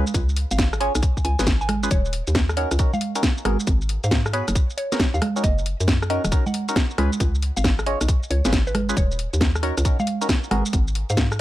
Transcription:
0.07 shaker
0.14 C#2, kick, closed hi-hat, shaker
0.29 shaker
0.36 open hi-hat
0.51 G#1 F5, closed hi-hat, shaker
0.58 kick, snare, closed hi-hat, shaker
0.73 cross-stick, shaker
0.80 C#4 F4 G#4 C#5 G#5, open hi-hat
0.95 B1, cross-stick, closed hi-hat, shaker
1.03 kick, closed hi-hat, shaker
1.17 kick, shaker
1.25 C#2 G#5, open hi-hat
1.39 G#1 C#4 F4 G#4 B4, snare, closed hi-hat, shaker
1.47 kick, snare, closed hi-hat, shaker
1.61 G#5, shaker
1.69 cross-stick, open hi-hat, high conga
1.83 C#4 F4 G#4 B4, shaker
1.91 D#1 C#5, kick, closed hi-hat, shaker
2.05 shaker
2.13 open hi-hat
2.27 D#2, closed hi-hat, shaker
2.35 kick, snare, closed hi-hat, shaker
2.49 cross-stick, shaker
2.57 C#4 D#4 F#4 A#4 C#5, open hi-hat
2.71 C#2, cross-stick, closed hi-hat, shaker
2.79 C#4 D#4 F#4 A#4, kick, closed hi-hat, shaker
2.93 F5, high conga, shaker
3.01 open hi-hat
3.15 C#4 D#4 F#4 A#4, closed hi-hat, shaker
3.23 kick, snare, closed hi-hat, shaker
3.38 shaker
3.45 G#1 B3 F#4 G#4 A#4, cross-stick, open hi-hat, high conga
3.60 shaker
3.67 G#1, kick, closed hi-hat, shaker
3.82 shaker
3.89 open hi-hat
4.04 G#2 F5, closed hi-hat, shaker
4.11 kick, snare, closed hi-hat, shaker
4.26 cross-stick, shaker
4.33 B3 F#4 G#4 B4 C#5, open hi-hat
4.48 F#1, cross-stick, closed hi-hat, shaker
4.55 kick, closed hi-hat, shaker
4.70 shaker
4.78 C#5, open hi-hat
4.92 B3 F#4 G#4 A#4, snare, closed hi-hat, shaker
5.00 kick, snare, closed hi-hat, shaker
5.14 D#2 F5, shaker
5.22 cross-stick, open hi-hat, high conga
5.36 C#4 D#4 F#4 A#4, shaker
5.44 F#1 D#5, kick, closed hi-hat, shaker
5.58 shaker
5.66 open hi-hat
5.80 F#2, closed hi-hat, shaker
5.88 kick, snare, closed hi-hat, shaker
6.02 cross-stick, shaker
6.10 C#4 D#4 F#4 A#4 D#5, open hi-hat
6.24 D#1, cross-stick, closed hi-hat, shaker
6.32 C#4 D#4 F#4 A#4, kick, closed hi-hat, shaker
6.46 F#5, high conga, shaker
6.54 open hi-hat
6.68 C#4 D#4 F#4 A#4, closed hi-hat, shaker
6.76 kick, snare, closed hi-hat, shaker
6.91 shaker
6.98 C#2 C#4 F4 G#4 B4, cross-stick, open hi-hat, high conga
7.13 shaker
7.20 C#2, kick, closed hi-hat, shaker
7.35 shaker
7.42 open hi-hat
7.57 G#1 F5, closed hi-hat, shaker
7.64 kick, snare, closed hi-hat, shaker
7.79 cross-stick, shaker
7.86 C#4 F4 G#4 C#5 D#5, open hi-hat
8.01 B1, cross-stick, closed hi-hat, shaker
8.08 kick, closed hi-hat, shaker
8.23 shaker
8.31 C#2 C#5, open hi-hat
8.45 G#1 C#4 F4 G#4 B4, snare, closed hi-hat, shaker
8.53 kick, snare, closed hi-hat, shaker
8.67 B4, shaker
8.75 cross-stick, open hi-hat, high conga
8.89 C#4 F4 G#4 B4, shaker
8.97 D#1 C#5, kick, closed hi-hat, shaker
9.11 shaker
9.19 open hi-hat
9.33 D#2, closed hi-hat, shaker
9.41 kick, snare, closed hi-hat, shaker
9.55 cross-stick, shaker
9.63 C#4 D#4 F#4 A#4 C#5, open hi-hat
9.78 C#2, cross-stick, closed hi-hat, shaker
9.85 C#4 D#4 F#4 A#4, kick, closed hi-hat, shaker
10.00 F5, high conga, shaker
10.07 open hi-hat
10.21 C#4 D#4 F#4 A#4, closed hi-hat, shaker
10.29 kick, snare, closed hi-hat, shaker
10.44 shaker
10.51 G#1 B3 F#4 G#4 A#4, cross-stick, open hi-hat, high conga
10.66 shaker
10.73 G#1, kick, closed hi-hat, shaker
10.88 shaker
10.95 open hi-hat
11.10 G#2 F5, closed hi-hat, shaker
11.17 kick, snare, closed hi-hat, shaker
11.32 cross-stick, shaker

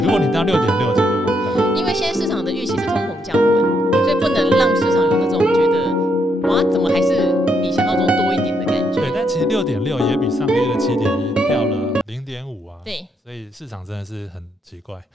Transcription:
0.07 G3 B3 D4 G4 A4 F#5
0.53 A4
0.68 B4
0.96 G3 B3 D4 F#4 A4 B4
1.27 B4
1.55 G3 B3 D4 F#4 A4
1.88 G4
2.15 G3 C4 E4 F4 A4
2.69 A4
2.78 G4
2.87 F4
2.96 G4
3.34 G#3 B3 D4 F4 A#4
3.62 F#3 C#4 D#4 F4 A#4
3.93 C5
4.22 C#5
4.37 F#3 C#4 D#4 F4 A#4
4.52 C5
4.82 A#4
5.11 F#3 C#4 D#4 F4 F#4 A#4
5.40 A#4
5.85 F#3 C#4 D#4 F4 A#4
6.44 F#3 C#4 D#4 F4 A#4
6.89 C#5
7.18 F#3 C#4 D#4 F4 C5
7.47 D#5
7.78 F#5
7.92 F#3 C#4 D#4 F4 C5
8.08 F#5
8.38 D#5
8.66 F#3 C#4 D#4 F4 C#5 D#5
8.97 B4
9.40 A3 C#4 D4 F#4 B4
9.99 A3 C#4 D4 F#4 G#4
10.48 B4
10.74 A3 C#4 D4 F#4 B4
10.94 A4
11.05 C#5
11.36 D5
11.49 A3 B3 D4 F#4 D5
11.95 C#5

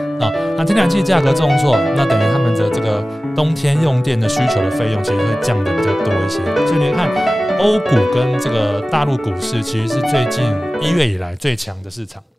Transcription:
Already playing: D3 D4 D5
0.22 E5
0.34 E3 D5
0.70 C#5
0.80 C#3 B4
1.15 A4
1.26 D#3 B3 B4
1.39 D#5
1.50 F#5
1.73 E3 C#4 E5
1.86 D5
1.97 C#5
2.10 E5
2.21 E3 B3 C#5
2.60 B4
2.71 A2 C#4 A4
3.23 C#3
3.75 B2
4.24 D3 D5
4.36 A3 F#5
4.47 F#4 E5
4.59 D4 C#5
4.72 D3 D5
4.84 A3
4.96 F#4
5.08 D4 B4
5.19 D3 C#5
5.32 A3 D5
5.42 F#4 B4
5.55 D4
5.66 E3 C#5
5.78 E4 A4
5.88 G4 B4
6.00 A3 D5
6.11 E3 C#5
6.23 E4
6.35 G4
6.46 A3 D5
6.56 D3 B4
6.69 D4
6.81 F#4
6.92 A3 A4
7.03 F#3 D5
7.16 A3 F#5
7.27 A4 E5
7.39 F#4
7.49 F#3 D5
7.62 A3
7.74 A4
7.86 F#4 C#5
7.96 B3 B4
8.09 D4
8.21 F#4
8.33 D4 C#5
8.45 A3 D5
8.59 D4
8.71 A4
8.82 F#4
8.95 A3
9.07 D4
9.19 A4
9.30 F#4
9.42 A3
9.55 C#4
9.67 A4
9.79 E4
9.90 D3 D5
10.03 D4 F#5
10.14 F#4 E5
10.26 A3 C#5
10.38 D3 D5
10.51 D4
10.62 F#4
10.74 A3 B4
10.84 D3 C#5

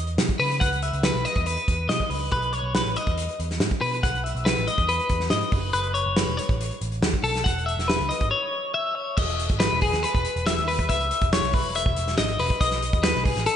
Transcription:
Already playing: E2
0.07 closed hi-hat
0.17 B2, snare, closed hi-hat
0.29 kick, closed hi-hat
0.39 C#3 B4, open hi-hat
0.52 closed hi-hat
0.60 C#2 F#5, kick, closed hi-hat
0.73 closed hi-hat
0.82 E5, closed hi-hat
0.93 C#2, closed hi-hat
1.03 B4, snare, closed hi-hat
1.14 B1, closed hi-hat
1.25 D#5, closed hi-hat
1.35 E2, kick, closed hi-hat
1.46 B4, closed hi-hat
1.57 closed hi-hat
1.68 E2, kick, closed hi-hat
1.89 B2 D#5, snare, closed hi-hat
2.00 kick, closed hi-hat
2.10 C#2 B4, open hi-hat
2.31 B1 B4, kick, closed hi-hat
2.42 closed hi-hat
2.53 C#5, closed hi-hat
2.62 B1
2.75 B4, snare, closed hi-hat
2.85 A1, closed hi-hat
2.96 D#5, closed hi-hat
3.07 E2, kick, closed hi-hat
3.18 closed hi-hat
3.29 closed hi-hat
3.40 E2, closed hi-hat
3.51 snare, closed hi-hat
3.59 G#2, snare, closed hi-hat
3.71 kick, closed hi-hat
3.81 B2 B4, open hi-hat
3.93 closed hi-hat
4.03 B1 F#5, kick, closed hi-hat
4.15 closed hi-hat
4.24 E5, closed hi-hat
4.35 B1, closed hi-hat
4.45 B4, snare, closed hi-hat
4.57 A1, closed hi-hat
4.67 D#5, closed hi-hat
4.78 E2, kick, closed hi-hat
4.89 B4, closed hi-hat
5.00 closed hi-hat
5.09 E2, kick, closed hi-hat
5.20 snare
5.30 G#2 D#5, snare, closed hi-hat
5.41 closed hi-hat
5.52 F#1 B4, kick, open hi-hat
5.73 F#1 B4, closed hi-hat
5.84 closed hi-hat
5.94 C#5, closed hi-hat
6.06 F#1
6.17 B4, snare, closed hi-hat
6.27 E1, closed hi-hat
6.37 C#5, closed hi-hat
6.49 A1, kick, closed hi-hat
6.61 closed hi-hat
6.71 closed hi-hat
6.81 A1, closed hi-hat
6.92 closed hi-hat
7.02 D#2, snare, closed hi-hat
7.14 kick, closed hi-hat
7.23 B1 A4, open hi-hat
7.36 snare, closed hi-hat
7.44 E1 F#5, kick, closed hi-hat
7.58 closed hi-hat
7.66 E5, closed hi-hat
7.77 E1, snare, closed hi-hat
7.88 B4, snare, closed hi-hat
8.00 C#2, closed hi-hat
8.09 D#5, closed hi-hat
8.20 G#1, kick, closed hi-hat
8.31 C#5
8.74 E5
8.95 C#5
9.17 E1 D#5, kick, crash
9.29 closed hi-hat
9.39 closed hi-hat
9.49 G#1, kick, closed hi-hat
9.60 B4, snare, closed hi-hat
9.72 E1
9.81 G#4, kick, open hi-hat
9.93 D#2, snare, closed hi-hat
10.03 B4, closed hi-hat
10.14 E1, kick, closed hi-hat
10.25 closed hi-hat
10.36 E1, closed hi-hat
10.46 E5, snare, closed hi-hat
10.58 D#2, closed hi-hat
10.68 B4, open hi-hat
10.79 D#2, kick, closed hi-hat
10.89 C#2 E5, kick, closed hi-hat
11.00 closed hi-hat
11.11 closed hi-hat
11.21 E1, kick, closed hi-hat
11.33 C#5, snare, closed hi-hat
11.43 B1, snare, closed hi-hat
11.53 B4, kick, open hi-hat
11.64 E1
11.75 E5, closed hi-hat
11.86 E1, kick
11.96 E1, closed hi-hat
12.08 snare, closed hi-hat
12.18 G#1 D#5, snare, closed hi-hat
12.28 closed hi-hat
12.39 E1 B4, open hi-hat
12.50 kick, closed hi-hat
12.61 B1 D#5, kick, closed hi-hat
12.71 snare, closed hi-hat
12.82 closed hi-hat
12.93 D#2, kick, closed hi-hat
13.03 B4, snare, closed hi-hat
13.15 B1, snare
13.24 G#4, kick, open hi-hat
13.36 A1, snare, closed hi-hat
13.46 A4, closed hi-hat

